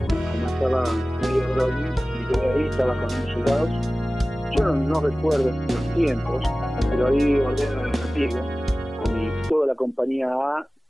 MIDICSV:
0, 0, Header, 1, 7, 480
1, 0, Start_track
1, 0, Tempo, 747198
1, 62, Time_signature, 6, 3, 24, 8
1, 6101, End_track
2, 0, Start_track
2, 0, Title_t, "Grand piano"
2, 0, Program_c, 0, 0
2, 57, Note_on_c, 0, 64, 77
2, 283, Note_off_c, 0, 64, 0
2, 290, Note_on_c, 0, 66, 72
2, 519, Note_off_c, 0, 66, 0
2, 535, Note_on_c, 0, 64, 74
2, 786, Note_off_c, 0, 64, 0
2, 789, Note_on_c, 0, 68, 75
2, 1010, Note_off_c, 0, 68, 0
2, 1022, Note_on_c, 0, 71, 71
2, 1268, Note_on_c, 0, 70, 81
2, 1270, Note_off_c, 0, 71, 0
2, 1493, Note_off_c, 0, 70, 0
2, 1502, Note_on_c, 0, 70, 93
2, 2438, Note_off_c, 0, 70, 0
2, 5771, Note_on_c, 0, 69, 58
2, 5809, Note_on_c, 0, 70, 81
2, 5821, Note_off_c, 0, 69, 0
2, 6101, Note_off_c, 0, 70, 0
2, 6101, End_track
3, 0, Start_track
3, 0, Title_t, "Upright piano"
3, 0, Program_c, 1, 0
3, 0, Control_c, 1, 64, 127
3, 46, Note_on_c, 1, 55, 47
3, 64, Note_on_c, 1, 64, 51
3, 70, Control_c, 1, 64, 0
3, 72, Note_on_c, 1, 52, 53
3, 80, Note_on_c, 1, 66, 57
3, 88, Note_on_c, 1, 56, 59
3, 93, Note_on_c, 1, 75, 62
3, 96, Note_off_c, 1, 55, 0
3, 202, Control_c, 1, 64, 127
3, 762, Note_off_c, 1, 52, 0
3, 1479, Note_off_c, 1, 64, 0
3, 1487, Note_off_c, 1, 66, 0
3, 1491, Note_off_c, 1, 56, 0
3, 1493, Note_off_c, 1, 75, 0
3, 1494, Note_on_c, 1, 58, 55
3, 1505, Note_on_c, 1, 66, 50
3, 1510, Control_c, 1, 64, 0
3, 1511, Note_on_c, 1, 68, 51
3, 1519, Note_on_c, 1, 75, 69
3, 1624, Control_c, 1, 64, 127
3, 2203, Note_off_c, 1, 58, 0
3, 2212, Note_on_c, 1, 58, 61
3, 2222, Note_on_c, 1, 65, 60
3, 2223, Note_off_c, 1, 68, 0
3, 2225, Note_off_c, 1, 66, 0
3, 2227, Note_on_c, 1, 46, 65
3, 2232, Note_off_c, 1, 75, 0
3, 2232, Control_c, 1, 64, 0
3, 2233, Note_on_c, 1, 68, 57
3, 2239, Note_on_c, 1, 77, 76
3, 2329, Control_c, 1, 64, 127
3, 2920, Note_off_c, 1, 46, 0
3, 2920, Note_on_c, 1, 61, 70
3, 2926, Note_off_c, 1, 65, 0
3, 2936, Note_on_c, 1, 65, 69
3, 2939, Note_off_c, 1, 58, 0
3, 2941, Note_on_c, 1, 51, 74
3, 2949, Note_off_c, 1, 68, 0
3, 2951, Note_on_c, 1, 66, 69
3, 2952, Note_off_c, 1, 77, 0
3, 2954, Control_c, 1, 64, 0
3, 2970, Note_on_c, 1, 75, 79
3, 3056, Control_c, 1, 64, 127
3, 3637, Note_off_c, 1, 51, 0
3, 3663, Note_off_c, 1, 75, 0
3, 4018, Note_on_c, 1, 85, 55
3, 4022, Note_on_c, 1, 80, 44
3, 4134, Note_on_c, 1, 82, 61
3, 4135, Note_off_c, 1, 85, 0
3, 4137, Note_off_c, 1, 80, 0
3, 4139, Note_on_c, 1, 77, 58
3, 4253, Note_off_c, 1, 82, 0
3, 4256, Note_off_c, 1, 77, 0
3, 4256, Note_on_c, 1, 78, 57
3, 4260, Note_on_c, 1, 73, 43
3, 4347, Note_off_c, 1, 61, 0
3, 4355, Note_off_c, 1, 65, 0
3, 4356, Note_on_c, 1, 58, 75
3, 4361, Note_off_c, 1, 66, 0
3, 4370, Note_on_c, 1, 66, 67
3, 4377, Note_on_c, 1, 44, 71
3, 4386, Note_on_c, 1, 68, 62
3, 4393, Control_c, 1, 64, 0
3, 4402, Note_on_c, 1, 72, 69
3, 4434, Note_off_c, 1, 73, 0
3, 4436, Note_off_c, 1, 72, 0
3, 4443, Note_on_c, 1, 73, 80
3, 4488, Note_off_c, 1, 78, 0
3, 4497, Control_c, 1, 64, 127
3, 5075, Note_off_c, 1, 44, 0
3, 5784, Note_off_c, 1, 58, 0
3, 5788, Note_on_c, 1, 56, 60
3, 5792, Note_off_c, 1, 66, 0
3, 5799, Note_off_c, 1, 68, 0
3, 5806, Note_on_c, 1, 65, 54
3, 5821, Note_on_c, 1, 54, 53
3, 5828, Note_off_c, 1, 73, 0
3, 5832, Control_c, 1, 64, 0
3, 5838, Note_on_c, 1, 69, 55
3, 5873, Note_off_c, 1, 69, 0
3, 5878, Note_on_c, 1, 70, 65
3, 5940, Control_c, 1, 64, 127
3, 6101, Note_off_c, 1, 54, 0
3, 6101, Note_off_c, 1, 56, 0
3, 6101, Note_off_c, 1, 65, 0
3, 6101, Note_off_c, 1, 70, 0
3, 6101, End_track
4, 0, Start_track
4, 0, Title_t, "Horn section"
4, 0, Program_c, 2, 61
4, 62, Note_on_c, 2, 64, 71
4, 66, Note_on_c, 2, 56, 62
4, 69, Note_on_c, 2, 59, 60
4, 285, Note_off_c, 2, 64, 0
4, 287, Note_on_c, 2, 66, 75
4, 525, Note_on_c, 2, 64, 75
4, 535, Note_off_c, 2, 66, 0
4, 757, Note_off_c, 2, 64, 0
4, 759, Note_off_c, 2, 56, 0
4, 760, Note_off_c, 2, 59, 0
4, 764, Note_on_c, 2, 68, 84
4, 1014, Note_off_c, 2, 68, 0
4, 1020, Note_on_c, 2, 71, 85
4, 1262, Note_off_c, 2, 71, 0
4, 1262, Note_on_c, 2, 70, 80
4, 1486, Note_off_c, 2, 70, 0
4, 1499, Note_on_c, 2, 61, 66
4, 1501, Note_on_c, 2, 63, 56
4, 1501, Note_on_c, 2, 70, 81
4, 2436, Note_off_c, 2, 61, 0
4, 2438, Note_off_c, 2, 63, 0
4, 2438, Note_off_c, 2, 70, 0
4, 5824, Note_on_c, 2, 65, 57
4, 5825, Note_on_c, 2, 61, 55
4, 5829, Note_on_c, 2, 70, 79
4, 6101, Note_off_c, 2, 61, 0
4, 6101, Note_off_c, 2, 65, 0
4, 6101, Note_off_c, 2, 70, 0
4, 6101, End_track
5, 0, Start_track
5, 0, Title_t, "Tonewheel organ"
5, 0, Program_c, 3, 16
5, 73, Note_on_c, 3, 56, 52
5, 79, Note_on_c, 3, 52, 57
5, 79, Note_on_c, 3, 66, 59
5, 80, Note_on_c, 3, 75, 51
5, 1498, Note_off_c, 3, 52, 0
5, 1498, Note_off_c, 3, 75, 0
5, 1523, Note_on_c, 3, 51, 57
5, 1525, Note_on_c, 3, 58, 54
5, 2211, Note_off_c, 3, 66, 0
5, 2227, Note_off_c, 3, 51, 0
5, 2239, Note_on_c, 3, 77, 60
5, 2244, Note_on_c, 3, 53, 63
5, 2925, Note_off_c, 3, 56, 0
5, 2936, Note_on_c, 3, 54, 58
5, 2939, Note_on_c, 3, 61, 52
5, 2940, Note_on_c, 3, 51, 59
5, 2941, Note_off_c, 3, 58, 0
5, 2948, Note_off_c, 3, 53, 0
5, 4368, Note_off_c, 3, 51, 0
5, 4371, Note_off_c, 3, 77, 0
5, 4391, Note_on_c, 3, 58, 51
5, 4394, Note_on_c, 3, 68, 61
5, 5796, Note_off_c, 3, 61, 0
5, 5823, Note_on_c, 3, 65, 51
5, 6101, Note_off_c, 3, 54, 0
5, 6101, Note_off_c, 3, 58, 0
5, 6101, Note_off_c, 3, 65, 0
5, 6101, Note_off_c, 3, 68, 0
5, 6101, End_track
6, 0, Start_track
6, 0, Title_t, "Fingered electric bass"
6, 0, Program_c, 4, 33
6, 63, Note_on_c, 4, 28, 85
6, 757, Note_off_c, 4, 28, 0
6, 785, Note_on_c, 4, 35, 72
6, 1479, Note_off_c, 4, 35, 0
6, 1506, Note_on_c, 4, 30, 77
6, 2200, Note_off_c, 4, 30, 0
6, 2226, Note_on_c, 4, 34, 75
6, 2920, Note_off_c, 4, 34, 0
6, 2945, Note_on_c, 4, 39, 89
6, 3639, Note_off_c, 4, 39, 0
6, 3665, Note_on_c, 4, 34, 80
6, 4360, Note_off_c, 4, 34, 0
6, 4380, Note_on_c, 4, 32, 81
6, 5098, Note_off_c, 4, 32, 0
6, 5098, Note_on_c, 4, 39, 72
6, 5795, Note_off_c, 4, 39, 0
6, 5819, Note_on_c, 4, 30, 87
6, 6101, Note_off_c, 4, 30, 0
6, 6101, End_track
7, 0, Start_track
7, 0, Title_t, "Drums"
7, 62, Note_on_c, 9, 36, 87
7, 63, Note_on_c, 9, 49, 71
7, 127, Note_off_c, 9, 36, 0
7, 128, Note_off_c, 9, 49, 0
7, 309, Note_on_c, 9, 42, 35
7, 373, Note_off_c, 9, 42, 0
7, 548, Note_on_c, 9, 42, 65
7, 557, Note_on_c, 9, 38, 30
7, 613, Note_off_c, 9, 42, 0
7, 621, Note_off_c, 9, 38, 0
7, 792, Note_on_c, 9, 38, 74
7, 792, Note_on_c, 9, 42, 78
7, 856, Note_off_c, 9, 38, 0
7, 857, Note_off_c, 9, 42, 0
7, 1026, Note_on_c, 9, 42, 37
7, 1091, Note_off_c, 9, 42, 0
7, 1266, Note_on_c, 9, 36, 73
7, 1271, Note_on_c, 9, 42, 54
7, 1330, Note_off_c, 9, 36, 0
7, 1335, Note_off_c, 9, 42, 0
7, 1503, Note_on_c, 9, 42, 59
7, 1505, Note_on_c, 9, 36, 80
7, 1568, Note_off_c, 9, 42, 0
7, 1569, Note_off_c, 9, 36, 0
7, 1748, Note_on_c, 9, 42, 35
7, 1812, Note_off_c, 9, 42, 0
7, 1987, Note_on_c, 9, 42, 62
7, 1996, Note_on_c, 9, 38, 30
7, 2051, Note_off_c, 9, 42, 0
7, 2060, Note_off_c, 9, 38, 0
7, 2227, Note_on_c, 9, 38, 77
7, 2228, Note_on_c, 9, 42, 68
7, 2292, Note_off_c, 9, 38, 0
7, 2292, Note_off_c, 9, 42, 0
7, 2460, Note_on_c, 9, 42, 37
7, 2524, Note_off_c, 9, 42, 0
7, 2699, Note_on_c, 9, 42, 57
7, 2701, Note_on_c, 9, 36, 78
7, 2764, Note_off_c, 9, 42, 0
7, 2766, Note_off_c, 9, 36, 0
7, 2935, Note_on_c, 9, 42, 61
7, 2941, Note_on_c, 9, 36, 78
7, 2999, Note_off_c, 9, 42, 0
7, 3005, Note_off_c, 9, 36, 0
7, 3177, Note_on_c, 9, 42, 45
7, 3241, Note_off_c, 9, 42, 0
7, 3413, Note_on_c, 9, 42, 65
7, 3422, Note_on_c, 9, 38, 31
7, 3477, Note_off_c, 9, 42, 0
7, 3486, Note_off_c, 9, 38, 0
7, 3657, Note_on_c, 9, 38, 84
7, 3658, Note_on_c, 9, 42, 74
7, 3721, Note_off_c, 9, 38, 0
7, 3722, Note_off_c, 9, 42, 0
7, 3901, Note_on_c, 9, 42, 37
7, 3965, Note_off_c, 9, 42, 0
7, 4141, Note_on_c, 9, 36, 66
7, 4145, Note_on_c, 9, 42, 54
7, 4206, Note_off_c, 9, 36, 0
7, 4209, Note_off_c, 9, 42, 0
7, 4377, Note_on_c, 9, 42, 57
7, 4380, Note_on_c, 9, 36, 81
7, 4442, Note_off_c, 9, 42, 0
7, 4444, Note_off_c, 9, 36, 0
7, 4624, Note_on_c, 9, 42, 41
7, 4689, Note_off_c, 9, 42, 0
7, 4866, Note_on_c, 9, 42, 69
7, 4875, Note_on_c, 9, 38, 28
7, 4930, Note_off_c, 9, 42, 0
7, 4939, Note_off_c, 9, 38, 0
7, 5100, Note_on_c, 9, 38, 89
7, 5101, Note_on_c, 9, 42, 70
7, 5164, Note_off_c, 9, 38, 0
7, 5165, Note_off_c, 9, 42, 0
7, 5335, Note_on_c, 9, 42, 38
7, 5399, Note_off_c, 9, 42, 0
7, 5576, Note_on_c, 9, 42, 59
7, 5578, Note_on_c, 9, 36, 80
7, 5640, Note_off_c, 9, 42, 0
7, 5642, Note_off_c, 9, 36, 0
7, 5818, Note_on_c, 9, 36, 77
7, 5818, Note_on_c, 9, 42, 61
7, 5882, Note_off_c, 9, 36, 0
7, 5882, Note_off_c, 9, 42, 0
7, 6063, Note_on_c, 9, 42, 37
7, 6101, Note_off_c, 9, 42, 0
7, 6101, End_track
0, 0, End_of_file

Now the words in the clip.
como estaba medio groggy, me quedé ahí, estaba con unos soldados. Yo no, recuerdo los tiempos, pero ahí ordenan el repliegue y toda la compañía A,